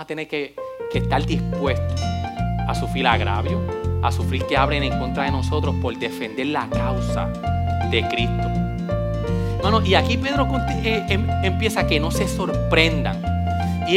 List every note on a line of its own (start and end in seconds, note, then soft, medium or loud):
0.58 0.81 C5 medium
0.80 1.55 A#4 medium
0.94 1.51 A#1 medium
0.94 1.27 A#2 medium
1.31 1.64 F3 medium
1.31 1.67 F4 medium
1.52 1.89 D4 soft
1.52 1.65 C5 medium
1.66 2.22 F1 medium
1.66 2.00 F2 medium
1.66 2.76 F4 soft
1.66 2.00 D5 medium
1.89 1.97 C4 soft
1.97 2.26 D4 soft
2.02 2.36 F3 medium
2.02 2.37 A#3 medium
2.02 2.23 F5 medium
2.24 2.38 D4 medium
2.24 2.39 G5 medium
2.37 2.95 A#1 medium
2.37 2.72 A#2 medium
2.37 2.61 F5 medium
2.59 2.74 G5 medium
2.73 3.09 F3 medium
2.73 3.12 F4 medium
2.73 3.49 F5 medium
2.98 3.34 D4 soft
3.11 3.67 F1 medium
3.11 3.45 F2 medium
3.11 4.57 F4 medium
3.35 3.71 D4 soft
3.46 3.82 F3 medium
3.46 3.83 A#3 medium
3.46 3.70 C5 medium
3.68 3.83 D4 medium
3.68 4.44 A4 medium
3.84 4.40 F1 medium
3.84 4.18 F2 medium
4.21 4.54 F3 medium
4.21 4.43 C4 medium
4.41 4.78 C4 medium
4.41 4.56 C5 medium
4.54 5.12 C2 medium
4.54 4.90 C3 medium
4.54 5.27 A4 medium
4.54 4.82 D5 medium
4.79 5.13 C4 medium
4.84 4.91 D5 medium
4.91 5.26 F3 medium
4.91 5.27 A3 medium
4.91 5.22 F5 medium
5.15 5.87 C4 medium
5.19 5.28 G5 medium
5.26 5.85 F1 medium
5.26 5.62 F2 medium
5.26 6.32 A5 medium
5.64 5.98 F3 medium
5.64 6.01 A4 medium
5.88 6.22 C4 soft
6.01 6.35 C3 medium
6.01 6.72 A4 medium
6.24 6.74 C4 soft
6.38 6.60 G2 medium
6.61 6.74 A2 medium
6.72 7.30 A#1 medium
6.72 7.07 A#2 medium
6.72 7.34 A#3 medium
6.72 7.06 D5 medium
6.97 7.69 D4 medium
7.09 7.43 F3 medium
7.09 7.47 D5 medium
7.34 8.18 A#3 medium
7.43 8.02 F1 medium
7.43 7.80 F2 medium
7.43 7.66 F5 medium
7.67 8.04 D4 medium
7.67 7.82 F5 medium
7.81 8.16 F3 medium
7.81 9.28 F4 medium
7.81 8.05 G5 loud
8.03 8.17 D4 medium
8.03 8.37 F5 loud
8.18 8.75 A#1 medium
8.18 8.52 A#2 medium
8.18 8.77 A#3 medium
8.39 9.13 D4 medium
8.39 8.92 F5 medium
8.55 8.89 F3 medium
8.78 9.62 A#3 soft
8.89 9.22 A1 medium
8.89 9.24 F2 medium
8.89 9.27 D5 medium
9.14 9.49 D4 medium
9.24 9.58 G1 medium
9.24 9.61 F3 medium
9.24 9.53 A#4 medium
9.28 9.65 F4 medium
9.50 9.62 D4 medium
9.59 10.19 F1 medium
9.59 9.97 F2 medium
9.59 9.94 C5 medium
9.64 9.99 F3 medium
9.64 10.23 A3 medium
9.64 9.87 C4 medium
9.64 10.71 A4 medium
9.87 10.58 C4 medium
9.96 10.33 F3 medium
9.96 10.35 C5 medium
10.23 11.07 A3 medium
10.32 10.92 C2 medium
10.32 10.70 C3 medium
10.32 10.52 F5 medium
10.54 10.70 F5 medium
10.59 10.93 C4 medium
10.68 11.05 F3 medium
10.68 10.93 G5 medium
10.72 11.07 A4 medium
10.90 11.27 F5 medium
10.95 11.30 C4 medium
11.08 11.64 F1 medium
11.08 11.42 F2 medium
11.08 11.67 A3 medium
11.29 12.02 C4 medium
11.29 11.81 F5 medium
11.45 11.78 F3 medium
11.68 12.52 A3 medium
11.78 12.37 C2 medium
11.78 12.14 C3 medium
11.78 12.17 D5 medium
12.03 12.39 C4 medium
12.15 12.50 F3 medium
12.15 12.52 A4 medium
12.15 12.43 C5 medium
12.41 12.54 C4 medium
12.49 12.84 D5 medium
12.54 13.10 A#1 medium
12.54 12.87 A#2 medium
12.54 13.13 A#3 medium
12.78 13.49 D4 medium
12.85 13.21 D5 medium
12.91 13.23 F3 medium
13.13 13.93 A#3 medium
13.24 13.82 F2 medium
13.24 13.60 F2 medium
13.24 13.45 F5 medium
13.47 13.84 D4 medium
13.47 13.60 F5 medium
13.60 13.93 F3 medium
13.60 13.93 F4 medium
13.60 13.82 G5 medium
13.82 13.93 D4 medium
13.82 13.93 F5 medium